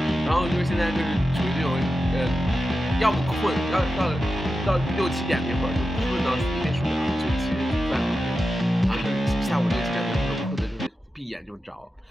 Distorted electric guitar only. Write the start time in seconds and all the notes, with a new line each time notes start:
Already playing: D#3 A#3 D#4
0.27 F2 C3 F3
0.49 F2 C3
0.70 G#2 D#3 G#3
1.15 F2 C3
1.36 F2 C3 F3
2.46 B2 F#3 B3
2.89 F3 C4 F4
3.12 F2 C3
3.32 D#3 A#3 D#4
3.76 F2 C3 F3
3.99 F2 C3
4.21 G#2 D#3 G#3
4.64 F2 C3
4.86 F2 C3 F3
5.96 B2 F#3 B3
6.40 F3 C4 F4
6.61 F2 C3
6.85 D#3 A#3 D#4
7.28 C3 G3 C4
7.70 D#3 A#3 D#4
7.93 A#2 F3 A#3
8.14 C3 G3 C4
8.36 A#2 F3 A#3
8.60 A#2 F3
9.04 C#3 G#3 C#4
9.48 A#2 F3
9.70 A#2 F3 A#3
10.13 C#3 G#3 C#4
10.36 muted distorted electric guitar stroke
10.80 F3 C4 F4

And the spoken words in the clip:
然后就是现在就是处于那种呃，要不困，要到到六七点那会儿就困到死，因为属于熬，就其实算熬夜嘛。然后就是下午六七点那会儿就是困的，就是闭眼就着，